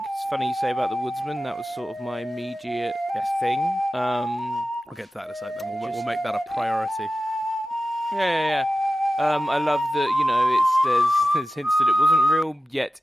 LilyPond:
\new Staff \with { instrumentName = "Flute" } { \time 3/4 \key g \minor \tempo 4 = 72 g''4. f''8 ees''4 | f''8 g''4 aes''8 bes''8 r8 | ees''8 f''4 g''8 a''4 | bes''4 g''4 bes''4 |
c'''4 d'''8 r8 ees'''4 | }